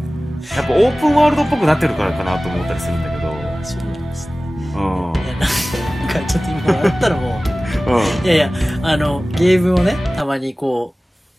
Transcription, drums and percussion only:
5.15 kick loud
5.15 floor tom medium
5.43 kick medium
5.58 floor tom medium
5.74 snare medium
5.87 floor tom medium
6.01 mid tom medium
6.30 kick loud
6.30 floor tom medium
6.74 floor tom medium
7.02 floor tom medium
7.45 kick loud
7.45 floor tom medium
7.74 kick medium
7.88 floor tom medium
8.04 snare medium
8.18 floor tom medium
8.32 mid tom medium
8.61 kick loud
8.61 floor tom medium
9.05 floor tom medium
9.34 floor tom medium
9.77 kick loud
9.77 floor tom medium
10.06 kick medium

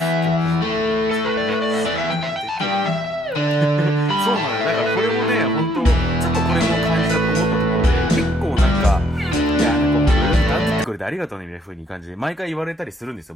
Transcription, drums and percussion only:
5.86 kick loud
5.86 closed hi-hat medium
6.34 closed hi-hat medium
6.60 snare loud
6.60 closed hi-hat medium
7.09 closed hi-hat medium
7.35 closed hi-hat medium
7.84 kick medium
7.84 closed hi-hat medium
8.10 snare loud
8.10 closed hi-hat medium
8.58 kick medium
8.58 closed hi-hat medium
8.73 snare soft
8.84 kick medium
8.84 closed hi-hat medium
9.33 closed hi-hat medium
9.59 snare loud
9.59 closed hi-hat medium
10.07 kick loud
10.07 closed hi-hat medium
10.33 kick medium
10.33 closed hi-hat medium

